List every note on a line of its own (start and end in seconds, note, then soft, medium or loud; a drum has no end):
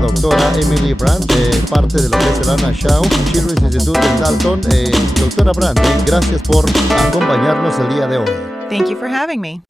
0.00 0.26 A1 loud
0.08 closed hi-hat soft
0.16 open hi-hat loud
0.31 0.59 A1 medium
0.31 0.45 C4 medium
0.31 0.45 G4 medium
0.31 0.45 B4 medium
0.31 0.45 D5 loud
0.31 closed hi-hat medium
0.39 snare loud
0.54 closed hi-hat soft
0.62 0.94 A1 medium
0.62 open hi-hat loud
0.76 snare soft
0.76 closed hi-hat medium
0.99 1.27 A1 medium
0.99 closed hi-hat soft
1.07 kick loud
1.07 open hi-hat loud
1.22 closed hi-hat medium
1.30 1.49 G1 medium
1.30 snare loud
1.44 closed hi-hat soft
1.52 1.64 A1 medium
1.52 snare medium
1.52 open hi-hat medium
1.67 closed hi-hat medium
1.75 2.08 A1 loud
1.75 kick loud
1.90 closed hi-hat soft
1.98 open hi-hat loud
2.13 2.41 A1 medium
2.13 2.27 C4 medium
2.13 2.27 G4 medium
2.13 2.27 B4 medium
2.13 2.27 D5 loud
2.13 closed hi-hat medium
2.20 snare loud
2.35 closed hi-hat medium
2.43 2.76 A1 medium
2.43 open hi-hat loud
2.58 snare soft
2.58 closed hi-hat medium
2.81 3.09 A1 medium
2.81 closed hi-hat soft
2.89 kick loud
2.89 open hi-hat loud
3.03 snare medium
3.03 closed hi-hat medium
3.11 3.31 G1 medium
3.11 snare loud
3.26 snare soft
3.26 closed hi-hat soft
3.34 3.46 A1 loud
3.34 open hi-hat loud
3.49 closed hi-hat medium
3.57 3.90 D2 loud
3.57 kick loud
3.72 closed hi-hat soft
3.80 open hi-hat loud
3.94 4.23 D2 medium
3.94 4.09 C4 medium
3.94 4.09 G4 medium
3.94 4.09 B4 medium
3.94 4.09 E5 loud
3.94 closed hi-hat medium
4.02 snare loud
4.17 closed hi-hat medium
4.25 4.58 D2 medium
4.25 open hi-hat loud
4.40 snare medium
4.40 closed hi-hat medium
4.63 4.91 D2 medium
4.63 closed hi-hat medium
4.71 kick medium
4.71 open hi-hat loud
4.86 closed hi-hat medium
4.93 5.13 C2 medium
4.93 snare loud
5.08 closed hi-hat soft
5.16 5.28 D2 medium
5.16 snare medium
5.16 open hi-hat loud
5.31 closed hi-hat medium
5.39 5.71 C2 loud
5.39 kick loud
5.54 closed hi-hat soft
5.61 open hi-hat loud
5.76 6.04 C2 medium
5.76 5.90 D4 medium
5.76 5.90 A4 medium
5.76 5.90 E5 loud
5.76 kick medium
5.76 closed hi-hat medium
5.84 snare loud
5.99 closed hi-hat medium
6.07 6.39 C2 medium
6.07 open hi-hat loud
6.22 snare medium
6.22 closed hi-hat medium
6.45 6.73 C2 medium
6.45 closed hi-hat medium
6.52 kick medium
6.52 open hi-hat loud
6.67 snare medium
6.67 closed hi-hat medium
6.75 6.95 C2 medium
6.75 snare loud
6.90 7.04 D4 loud
6.90 7.04 A4 medium
6.90 7.04 E5 loud
6.90 snare medium
6.90 closed hi-hat soft
6.98 7.10 G1 medium
6.98 cross-stick medium
6.98 open hi-hat loud
7.13 cross-stick medium
7.13 closed hi-hat medium
7.21 9.18 A3 medium
7.21 9.18 C4 medium
7.21 9.18 D4 medium
7.21 9.18 G4 medium
7.21 9.18 B4 medium
7.21 7.40 B4 medium
7.21 9.18 E5 medium
8.26 8.43 B4 medium
8.80 8.99 F#4 medium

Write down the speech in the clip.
doctora Emily Brand de parte de lo que es el Anna Shaw Children's Institute en Dalton. Eh, doctora Brand, eh, gracias por acompañarnos el día de hoy. Thank you for having me.